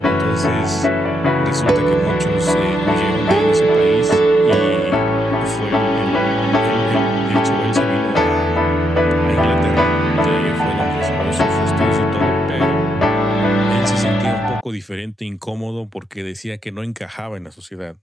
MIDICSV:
0, 0, Header, 1, 4, 480
1, 0, Start_track
1, 0, Key_signature, 2, "major"
1, 0, Tempo, 810811
1, 989, Time_signature, 4, 2, 24, 8
1, 8651, End_track
2, 0, Start_track
2, 0, Title_t, "Nylon-string guitar"
2, 0, Program_c, 0, 24
2, 1000, Note_on_c, 0, 71, 67
2, 1955, Note_off_c, 0, 71, 0
2, 1957, Note_on_c, 0, 69, 67
2, 2433, Note_off_c, 0, 69, 0
2, 2440, Note_on_c, 0, 69, 72
2, 2678, Note_off_c, 0, 69, 0
2, 2680, Note_on_c, 0, 73, 73
2, 3131, Note_off_c, 0, 73, 0
2, 8651, End_track
3, 0, Start_track
3, 0, Title_t, "Grand piano"
3, 0, Program_c, 1, 0
3, 0, Control_c, 1, 64, 127
3, 0, Note_on_c, 1, 30, 55
3, 0, Note_on_c, 1, 42, 54
3, 0, Note_on_c, 1, 61, 63
3, 0, Note_on_c, 1, 64, 57
3, 0, Note_on_c, 1, 66, 56
3, 0, Note_on_c, 1, 69, 66
3, 0, Note_on_c, 1, 71, 64
3, 22, Note_off_c, 1, 61, 0
3, 22, Note_on_c, 1, 61, 77
3, 25, Note_off_c, 1, 64, 0
3, 25, Note_off_c, 1, 66, 0
3, 25, Note_on_c, 1, 64, 67
3, 25, Note_on_c, 1, 66, 71
3, 30, Note_off_c, 1, 71, 0
3, 30, Note_on_c, 1, 71, 87
3, 247, Note_off_c, 1, 61, 0
3, 250, Note_off_c, 1, 64, 0
3, 253, Note_off_c, 1, 66, 0
3, 256, Note_on_c, 1, 61, 58
3, 257, Note_off_c, 1, 71, 0
3, 259, Note_on_c, 1, 64, 53
3, 262, Note_on_c, 1, 66, 52
3, 262, Note_on_c, 1, 81, 45
3, 264, Note_off_c, 1, 69, 0
3, 264, Note_on_c, 1, 69, 67
3, 377, Note_off_c, 1, 81, 0
3, 378, Note_on_c, 1, 78, 47
3, 484, Note_off_c, 1, 61, 0
3, 487, Note_off_c, 1, 64, 0
3, 488, Note_off_c, 1, 66, 0
3, 493, Note_on_c, 1, 61, 64
3, 494, Note_off_c, 1, 69, 0
3, 494, Note_off_c, 1, 78, 0
3, 496, Note_on_c, 1, 64, 59
3, 497, Note_on_c, 1, 66, 59
3, 499, Note_on_c, 1, 76, 55
3, 500, Note_on_c, 1, 71, 69
3, 615, Note_off_c, 1, 76, 0
3, 623, Note_on_c, 1, 74, 53
3, 729, Note_off_c, 1, 61, 0
3, 730, Note_off_c, 1, 64, 0
3, 731, Note_off_c, 1, 66, 0
3, 732, Note_off_c, 1, 71, 0
3, 735, Note_on_c, 1, 49, 67
3, 741, Note_on_c, 1, 64, 62
3, 743, Note_on_c, 1, 66, 65
3, 745, Note_on_c, 1, 71, 73
3, 961, Note_off_c, 1, 30, 0
3, 961, Note_off_c, 1, 42, 0
3, 962, Note_off_c, 1, 74, 0
3, 970, Note_off_c, 1, 49, 0
3, 973, Note_off_c, 1, 64, 0
3, 974, Note_off_c, 1, 66, 0
3, 975, Note_off_c, 1, 71, 0
3, 983, Note_on_c, 1, 62, 73
3, 984, Note_on_c, 1, 64, 66
3, 986, Note_on_c, 1, 38, 48
3, 990, Note_on_c, 1, 50, 45
3, 991, Note_on_c, 1, 66, 63
3, 992, Note_on_c, 1, 69, 78
3, 996, Control_c, 1, 64, 0
3, 1085, Control_c, 1, 64, 127
3, 1214, Note_off_c, 1, 62, 0
3, 1214, Note_off_c, 1, 64, 0
3, 1218, Note_off_c, 1, 66, 0
3, 1218, Note_off_c, 1, 69, 0
3, 1224, Note_on_c, 1, 62, 51
3, 1226, Note_on_c, 1, 64, 46
3, 1231, Note_on_c, 1, 71, 59
3, 1232, Note_on_c, 1, 66, 48
3, 1452, Note_off_c, 1, 62, 0
3, 1452, Note_off_c, 1, 64, 0
3, 1458, Note_off_c, 1, 66, 0
3, 1458, Note_off_c, 1, 71, 0
3, 1461, Note_on_c, 1, 62, 53
3, 1461, Note_on_c, 1, 64, 54
3, 1467, Note_on_c, 1, 66, 53
3, 1468, Note_on_c, 1, 71, 60
3, 1688, Note_off_c, 1, 62, 0
3, 1690, Note_off_c, 1, 64, 0
3, 1691, Note_off_c, 1, 66, 0
3, 1696, Note_off_c, 1, 71, 0
3, 1697, Note_on_c, 1, 62, 59
3, 1699, Note_on_c, 1, 64, 56
3, 1700, Note_on_c, 1, 66, 54
3, 1704, Note_on_c, 1, 69, 70
3, 1931, Note_off_c, 1, 62, 0
3, 1932, Note_off_c, 1, 64, 0
3, 1932, Note_off_c, 1, 66, 0
3, 1934, Note_off_c, 1, 69, 0
3, 1940, Note_on_c, 1, 62, 68
3, 1942, Note_on_c, 1, 64, 62
3, 1944, Note_on_c, 1, 66, 58
3, 1948, Note_on_c, 1, 69, 78
3, 2172, Note_off_c, 1, 62, 0
3, 2173, Note_off_c, 1, 64, 0
3, 2174, Note_off_c, 1, 66, 0
3, 2176, Note_off_c, 1, 69, 0
3, 2182, Note_on_c, 1, 62, 50
3, 2183, Note_on_c, 1, 64, 45
3, 2185, Note_on_c, 1, 66, 42
3, 2187, Note_on_c, 1, 69, 55
3, 2413, Note_off_c, 1, 62, 0
3, 2414, Note_off_c, 1, 64, 0
3, 2415, Note_off_c, 1, 66, 0
3, 2416, Note_off_c, 1, 69, 0
3, 2423, Note_on_c, 1, 62, 58
3, 2428, Note_on_c, 1, 64, 51
3, 2428, Note_on_c, 1, 66, 51
3, 2429, Note_on_c, 1, 69, 65
3, 2653, Note_off_c, 1, 62, 0
3, 2654, Note_off_c, 1, 64, 0
3, 2656, Note_off_c, 1, 66, 0
3, 2657, Note_off_c, 1, 69, 0
3, 2661, Note_on_c, 1, 62, 64
3, 2662, Note_on_c, 1, 64, 58
3, 2667, Note_on_c, 1, 66, 56
3, 2667, Note_on_c, 1, 71, 70
3, 2884, Note_off_c, 1, 38, 0
3, 2885, Note_off_c, 1, 50, 0
3, 2893, Note_off_c, 1, 62, 0
3, 2894, Note_off_c, 1, 64, 0
3, 2896, Note_off_c, 1, 66, 0
3, 2896, Note_off_c, 1, 71, 0
3, 2912, Note_on_c, 1, 33, 45
3, 2912, Note_on_c, 1, 45, 49
3, 2912, Note_on_c, 1, 61, 76
3, 2913, Note_on_c, 1, 64, 62
3, 2915, Note_on_c, 1, 67, 60
3, 2917, Control_c, 1, 64, 0
3, 2919, Note_on_c, 1, 69, 74
3, 3009, Control_c, 1, 64, 127
3, 3137, Note_off_c, 1, 61, 0
3, 3139, Note_off_c, 1, 64, 0
3, 3140, Note_off_c, 1, 67, 0
3, 3142, Note_off_c, 1, 69, 0
3, 3146, Note_on_c, 1, 61, 51
3, 3152, Note_on_c, 1, 64, 48
3, 3156, Note_on_c, 1, 67, 50
3, 3156, Note_on_c, 1, 69, 57
3, 3375, Note_off_c, 1, 61, 0
3, 3378, Note_off_c, 1, 64, 0
3, 3380, Note_off_c, 1, 67, 0
3, 3380, Note_off_c, 1, 69, 0
3, 3387, Note_on_c, 1, 61, 73
3, 3391, Note_on_c, 1, 64, 65
3, 3396, Note_on_c, 1, 67, 62
3, 3397, Note_on_c, 1, 69, 76
3, 3616, Note_off_c, 1, 61, 0
3, 3618, Note_off_c, 1, 64, 0
3, 3620, Note_off_c, 1, 67, 0
3, 3621, Note_off_c, 1, 69, 0
3, 3630, Note_on_c, 1, 61, 66
3, 3635, Note_on_c, 1, 64, 56
3, 3637, Note_on_c, 1, 67, 58
3, 3641, Note_on_c, 1, 71, 74
3, 3857, Note_off_c, 1, 61, 0
3, 3858, Note_off_c, 1, 64, 0
3, 3861, Note_off_c, 1, 67, 0
3, 3863, Note_off_c, 1, 71, 0
3, 3867, Note_on_c, 1, 64, 76
3, 3868, Note_on_c, 1, 61, 83
3, 3875, Note_on_c, 1, 67, 79
3, 3875, Note_on_c, 1, 69, 91
3, 4096, Note_off_c, 1, 61, 0
3, 4096, Note_off_c, 1, 64, 0
3, 4100, Note_off_c, 1, 67, 0
3, 4100, Note_off_c, 1, 69, 0
3, 4108, Note_on_c, 1, 61, 62
3, 4111, Note_on_c, 1, 64, 63
3, 4113, Note_on_c, 1, 67, 54
3, 4118, Note_on_c, 1, 69, 66
3, 4336, Note_off_c, 1, 61, 0
3, 4338, Note_off_c, 1, 64, 0
3, 4339, Note_off_c, 1, 67, 0
3, 4341, Note_off_c, 1, 69, 0
3, 4346, Note_on_c, 1, 61, 70
3, 4348, Note_on_c, 1, 64, 65
3, 4352, Note_on_c, 1, 67, 68
3, 4355, Note_on_c, 1, 69, 81
3, 4576, Note_off_c, 1, 61, 0
3, 4576, Note_off_c, 1, 64, 0
3, 4578, Note_off_c, 1, 67, 0
3, 4580, Note_off_c, 1, 69, 0
3, 4592, Note_on_c, 1, 61, 77
3, 4594, Note_on_c, 1, 64, 64
3, 4596, Note_on_c, 1, 67, 65
3, 4598, Note_on_c, 1, 71, 81
3, 4806, Note_off_c, 1, 45, 0
3, 4807, Note_off_c, 1, 33, 0
3, 4818, Note_off_c, 1, 61, 0
3, 4819, Note_off_c, 1, 64, 0
3, 4820, Note_off_c, 1, 67, 0
3, 4821, Note_off_c, 1, 71, 0
3, 4826, Note_on_c, 1, 59, 82
3, 4826, Note_on_c, 1, 62, 80
3, 4829, Note_on_c, 1, 52, 59
3, 4830, Note_on_c, 1, 40, 58
3, 4831, Note_on_c, 1, 64, 81
3, 4833, Note_on_c, 1, 69, 104
3, 4837, Control_c, 1, 64, 0
3, 4952, Control_c, 1, 64, 127
3, 5055, Note_off_c, 1, 59, 0
3, 5056, Note_off_c, 1, 62, 0
3, 5058, Note_off_c, 1, 64, 0
3, 5059, Note_off_c, 1, 69, 0
3, 5067, Note_on_c, 1, 59, 62
3, 5068, Note_on_c, 1, 62, 57
3, 5072, Note_on_c, 1, 64, 60
3, 5073, Note_on_c, 1, 69, 72
3, 5293, Note_off_c, 1, 59, 0
3, 5296, Note_off_c, 1, 62, 0
3, 5298, Note_off_c, 1, 64, 0
3, 5299, Note_off_c, 1, 69, 0
3, 5302, Note_on_c, 1, 59, 68
3, 5306, Note_on_c, 1, 62, 67
3, 5309, Note_on_c, 1, 64, 68
3, 5309, Note_on_c, 1, 71, 80
3, 5533, Note_off_c, 1, 59, 0
3, 5535, Note_off_c, 1, 62, 0
3, 5537, Note_off_c, 1, 64, 0
3, 5537, Note_off_c, 1, 71, 0
3, 5546, Note_on_c, 1, 59, 69
3, 5551, Note_on_c, 1, 62, 58
3, 5553, Note_on_c, 1, 64, 59
3, 5555, Note_on_c, 1, 67, 77
3, 5773, Note_off_c, 1, 59, 0
3, 5776, Note_off_c, 1, 62, 0
3, 5778, Note_off_c, 1, 64, 0
3, 5780, Note_off_c, 1, 67, 0
3, 5782, Note_on_c, 1, 59, 92
3, 5785, Note_on_c, 1, 62, 76
3, 5787, Note_on_c, 1, 64, 77
3, 5792, Note_on_c, 1, 71, 91
3, 6013, Note_off_c, 1, 59, 0
3, 6015, Note_off_c, 1, 62, 0
3, 6016, Note_off_c, 1, 64, 0
3, 6018, Note_off_c, 1, 71, 0
3, 6025, Note_on_c, 1, 59, 63
3, 6026, Note_on_c, 1, 62, 62
3, 6028, Note_on_c, 1, 64, 58
3, 6029, Note_on_c, 1, 69, 73
3, 6255, Note_off_c, 1, 59, 0
3, 6255, Note_off_c, 1, 62, 0
3, 6256, Note_off_c, 1, 64, 0
3, 6257, Note_off_c, 1, 69, 0
3, 6270, Note_on_c, 1, 81, 54
3, 6276, Note_on_c, 1, 78, 41
3, 6381, Note_off_c, 1, 78, 0
3, 6383, Note_off_c, 1, 81, 0
3, 6390, Note_on_c, 1, 78, 53
3, 6395, Note_on_c, 1, 74, 43
3, 6503, Note_off_c, 1, 78, 0
3, 6506, Note_off_c, 1, 74, 0
3, 6516, Note_on_c, 1, 76, 57
3, 6519, Note_on_c, 1, 73, 51
3, 6626, Note_off_c, 1, 76, 0
3, 6628, Note_off_c, 1, 73, 0
3, 6631, Note_on_c, 1, 74, 47
3, 6635, Note_on_c, 1, 71, 38
3, 6725, Note_off_c, 1, 40, 0
3, 6725, Note_off_c, 1, 52, 0
3, 6744, Note_on_c, 1, 61, 81
3, 6747, Note_on_c, 1, 30, 58
3, 6748, Note_on_c, 1, 42, 59
3, 6748, Note_on_c, 1, 64, 81
3, 6749, Note_on_c, 1, 66, 83
3, 6752, Note_on_c, 1, 69, 96
3, 6757, Control_c, 1, 64, 0
3, 6852, Control_c, 1, 64, 127
3, 6858, Note_off_c, 1, 74, 0
3, 6860, Note_off_c, 1, 71, 0
3, 6972, Note_off_c, 1, 61, 0
3, 6976, Note_off_c, 1, 64, 0
3, 6977, Note_off_c, 1, 66, 0
3, 6978, Note_off_c, 1, 69, 0
3, 6981, Note_on_c, 1, 61, 66
3, 6985, Note_on_c, 1, 64, 57
3, 6987, Note_on_c, 1, 66, 61
3, 6989, Note_on_c, 1, 69, 77
3, 7213, Note_off_c, 1, 61, 0
3, 7214, Note_off_c, 1, 64, 0
3, 7216, Note_off_c, 1, 66, 0
3, 7217, Note_off_c, 1, 69, 0
3, 7223, Note_on_c, 1, 64, 63
3, 7224, Note_on_c, 1, 61, 67
3, 7230, Note_on_c, 1, 66, 62
3, 7231, Note_on_c, 1, 69, 72
3, 7450, Note_off_c, 1, 61, 0
3, 7452, Note_off_c, 1, 64, 0
3, 7452, Note_off_c, 1, 66, 0
3, 7458, Note_off_c, 1, 69, 0
3, 7459, Note_on_c, 1, 61, 67
3, 7460, Note_on_c, 1, 64, 59
3, 7461, Note_on_c, 1, 66, 59
3, 7467, Note_on_c, 1, 69, 70
3, 7684, Note_off_c, 1, 30, 0
3, 7685, Note_off_c, 1, 42, 0
3, 7692, Note_off_c, 1, 61, 0
3, 7693, Note_off_c, 1, 64, 0
3, 7693, Note_off_c, 1, 66, 0
3, 7696, Note_off_c, 1, 69, 0
3, 7703, Note_on_c, 1, 62, 86
3, 7707, Note_on_c, 1, 45, 52
3, 7707, Note_on_c, 1, 64, 70
3, 7709, Note_on_c, 1, 33, 53
3, 7711, Note_on_c, 1, 67, 72
3, 7712, Note_on_c, 1, 69, 87
3, 7715, Control_c, 1, 64, 0
3, 7823, Control_c, 1, 64, 127
3, 7934, Note_off_c, 1, 62, 0
3, 7936, Note_off_c, 1, 64, 0
3, 7938, Note_off_c, 1, 67, 0
3, 7939, Note_off_c, 1, 69, 0
3, 7947, Note_on_c, 1, 62, 59
3, 7948, Note_on_c, 1, 64, 59
3, 7953, Note_on_c, 1, 67, 57
3, 7955, Note_on_c, 1, 71, 67
3, 8176, Note_off_c, 1, 62, 0
3, 8176, Note_off_c, 1, 64, 0
3, 8179, Note_off_c, 1, 67, 0
3, 8180, Note_off_c, 1, 71, 0
3, 8194, Note_on_c, 1, 74, 49
3, 8197, Note_on_c, 1, 71, 40
3, 8305, Note_off_c, 1, 74, 0
3, 8307, Note_off_c, 1, 71, 0
3, 8311, Note_on_c, 1, 76, 53
3, 8316, Note_on_c, 1, 73, 42
3, 8424, Note_off_c, 1, 76, 0
3, 8426, Note_off_c, 1, 73, 0
3, 8433, Note_on_c, 1, 79, 53
3, 8437, Note_on_c, 1, 76, 50
3, 8545, Note_off_c, 1, 79, 0
3, 8547, Note_off_c, 1, 76, 0
3, 8549, Note_on_c, 1, 81, 46
3, 8553, Note_on_c, 1, 78, 40
3, 8644, Note_off_c, 1, 45, 0
3, 8645, Note_off_c, 1, 33, 0
3, 8651, Note_off_c, 1, 78, 0
3, 8651, Note_off_c, 1, 81, 0
3, 8651, End_track
4, 0, Start_track
4, 0, Title_t, "String section"
4, 0, Program_c, 2, 48
4, 0, Note_on_c, 2, 42, 60
4, 0, Note_on_c, 2, 52, 52
4, 0, Note_on_c, 2, 57, 67
4, 962, Note_off_c, 2, 57, 0
4, 977, Note_off_c, 2, 42, 0
4, 998, Note_on_c, 2, 54, 52
4, 1000, Note_on_c, 2, 62, 65
4, 2892, Note_off_c, 2, 52, 0
4, 2894, Note_off_c, 2, 54, 0
4, 2895, Note_off_c, 2, 62, 0
4, 2906, Note_on_c, 2, 55, 53
4, 2907, Note_on_c, 2, 45, 62
4, 2909, Note_on_c, 2, 61, 72
4, 4808, Note_off_c, 2, 55, 0
4, 4809, Note_off_c, 2, 45, 0
4, 4810, Note_off_c, 2, 61, 0
4, 4828, Note_on_c, 2, 40, 64
4, 4830, Note_on_c, 2, 57, 66
4, 4832, Note_on_c, 2, 50, 62
4, 6729, Note_off_c, 2, 40, 0
4, 6731, Note_off_c, 2, 50, 0
4, 6743, Note_on_c, 2, 52, 54
4, 6744, Note_on_c, 2, 42, 59
4, 7686, Note_off_c, 2, 57, 0
4, 7696, Note_off_c, 2, 52, 0
4, 7697, Note_off_c, 2, 42, 0
4, 7697, Note_on_c, 2, 62, 73
4, 7698, Note_on_c, 2, 45, 62
4, 7701, Note_on_c, 2, 55, 57
4, 8651, Note_off_c, 2, 45, 0
4, 8651, Note_off_c, 2, 55, 0
4, 8651, Note_off_c, 2, 62, 0
4, 8651, End_track
0, 0, End_of_file